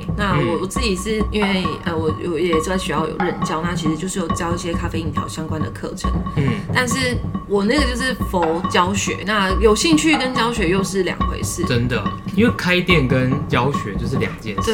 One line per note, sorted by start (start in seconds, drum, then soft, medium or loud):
0.08 taiko medium
0.08 taiko low-mid medium
0.08 taiko mid medium
0.08 taiko high medium
0.20 taiko low-mid medium
0.20 taiko mid medium
0.20 taiko high soft
0.31 taiko low-mid medium
0.31 taiko mid medium
0.31 taiko high medium
0.31 high woodblock soft
0.43 high woodblock soft
0.54 high woodblock soft
0.64 taiko high medium
0.76 taiko loud
0.76 taiko high medium
0.76 high woodblock medium
0.98 taiko high medium
0.98 high woodblock soft
1.09 taiko high medium
1.20 taiko medium
1.20 taiko low-mid medium
1.20 taiko high medium
1.20 high woodblock soft
1.42 taiko rim medium
1.42 taiko high medium
1.53 taiko high medium
1.64 taiko low-mid medium
1.64 taiko high medium
1.64 high woodblock medium
1.86 taiko low-mid medium
1.86 taiko high medium
1.98 taiko low-mid medium
1.98 taiko high soft
2.08 taiko low-mid medium
2.08 taiko high medium
2.08 high woodblock soft
2.42 taiko high medium
2.53 taiko medium
2.53 taiko high medium
2.53 high woodblock medium
2.75 taiko high medium
2.75 high woodblock soft
2.86 taiko high medium
2.97 taiko mid loud
2.97 taiko high medium
2.97 high woodblock soft
3.20 taiko rim medium
3.20 taiko high medium
3.31 taiko high medium
3.41 taiko mid loud
3.41 taiko high medium
3.41 high woodblock medium
3.63 taiko medium
3.63 taiko mid medium
3.63 taiko high soft
3.74 taiko mid medium
3.74 taiko high medium
3.85 taiko mid loud
3.85 taiko high medium
3.85 high woodblock soft
4.19 taiko high medium
4.30 taiko loud
4.30 taiko low-mid medium
4.30 taiko high medium
4.30 high woodblock medium
4.40 taiko low-mid medium
4.51 taiko low-mid loud
4.51 taiko high medium
4.51 high woodblock soft
4.63 taiko high soft
4.73 taiko medium
4.73 taiko low-mid medium
4.73 taiko high medium
4.73 high woodblock soft
4.84 taiko low-mid medium
4.94 taiko low-mid medium
4.94 taiko high medium
5.06 taiko low-mid medium
5.06 taiko high soft
5.16 taiko low-mid medium
5.16 taiko high medium
5.16 high woodblock medium
5.39 taiko high soft
5.49 taiko low-mid medium
5.49 taiko high soft
5.60 taiko low-mid medium
5.60 taiko high medium
5.60 high woodblock soft
5.94 taiko high soft
6.04 taiko medium
6.04 taiko high medium
6.04 high woodblock medium
6.14 taiko low-mid loud
6.14 taiko mid loud
6.26 taiko high soft
6.26 high woodblock soft
6.36 taiko low-mid loud
6.36 taiko mid loud
6.36 taiko high soft
6.47 taiko low-mid medium
6.47 taiko mid loud
6.47 taiko high medium
6.47 high woodblock soft
6.69 taiko low-mid medium
6.69 taiko mid loud
6.69 taiko high soft
6.81 taiko high soft
6.90 taiko low-mid medium
6.90 taiko mid medium
6.90 taiko high medium
6.90 high woodblock soft
7.01 taiko low-mid medium
7.01 taiko mid medium
7.12 taiko medium
7.12 taiko low-mid medium
7.12 taiko mid medium
7.23 taiko low-mid medium
7.23 taiko mid medium
7.23 taiko high soft
7.34 taiko high medium
7.34 high woodblock soft
7.56 taiko high soft
7.67 taiko high medium
7.78 taiko loud
7.78 taiko high medium
7.78 high woodblock medium
7.99 taiko high medium
7.99 high woodblock soft
8.10 taiko high soft
8.21 taiko medium
8.21 taiko low-mid medium
8.21 taiko high medium
8.21 high woodblock soft
8.42 taiko rim medium
8.42 taiko high soft
8.53 taiko high soft
8.64 taiko low-mid loud
8.64 taiko high medium
8.64 high woodblock medium
8.86 taiko low-mid medium
8.96 taiko low-mid medium
8.96 taiko high soft
9.07 taiko low-mid medium
9.07 taiko high medium
9.07 high woodblock soft
9.39 taiko high soft
9.50 taiko loud
9.50 taiko high medium
9.50 high woodblock medium
9.71 taiko high soft
9.71 high woodblock soft
9.82 taiko high soft
9.92 taiko mid loud
9.92 taiko high medium
9.92 high woodblock soft
10.14 taiko rim medium
10.14 taiko high soft
10.25 taiko high medium
10.35 taiko mid loud
10.35 taiko high medium
10.35 high woodblock medium
10.56 taiko medium
10.56 taiko mid medium
10.56 taiko high medium
10.68 taiko mid medium
10.68 taiko high medium
10.78 taiko mid loud
10.78 taiko high medium
10.78 high woodblock soft
11.10 taiko high medium
11.20 taiko loud
11.20 taiko low-mid medium
11.20 taiko high medium
11.20 high woodblock medium
11.32 taiko low-mid medium
11.42 taiko low-mid loud
11.42 taiko high medium
11.63 taiko medium
11.63 taiko low-mid medium
11.63 taiko high medium
11.63 high woodblock soft
11.75 taiko low-mid medium
11.84 taiko low-mid medium
11.84 taiko high medium
11.95 taiko low-mid medium
11.95 taiko high medium
12.05 taiko low-mid medium
12.05 taiko high medium
12.05 high woodblock medium
12.26 taiko high medium
12.37 taiko low-mid medium
12.37 taiko high medium
12.47 taiko low-mid medium
12.47 taiko high medium
12.47 high woodblock soft
12.79 taiko high medium
12.89 taiko medium
12.89 taiko low-mid loud
12.89 taiko mid loud
12.89 taiko high medium
12.89 high woodblock medium
13.11 taiko low-mid loud
13.11 taiko mid loud
13.11 taiko high medium
13.11 high woodblock soft
13.22 taiko high medium
13.31 taiko low-mid loud
13.31 taiko mid loud
13.31 taiko high medium
13.31 high woodblock soft
13.42 taiko low-mid medium
13.42 taiko mid medium
13.52 taiko low-mid loud
13.52 taiko mid loud
13.52 taiko high medium
13.64 taiko high medium
13.73 taiko low-mid medium
13.73 taiko mid medium
13.73 taiko high medium
13.73 high woodblock medium
13.95 taiko medium
13.95 taiko low-mid medium
13.95 taiko mid medium
13.95 taiko high medium
14.05 taiko low-mid medium
14.05 taiko mid medium
14.05 taiko high medium
14.15 taiko low-mid medium
14.15 taiko mid loud
14.15 taiko high medium
14.15 high woodblock soft
14.48 taiko high medium
14.58 taiko medium
14.58 taiko low-mid medium
14.58 taiko high medium
14.58 high woodblock medium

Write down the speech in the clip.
嗯、那我我自己是。因为呃，我我也在学校有任教，那其实就是有教一些咖啡饮调相关的课程。嗯，但是我那个就是佛教学，那有兴趣跟教学又是两回事。真的，因为开店跟教学就是两件事。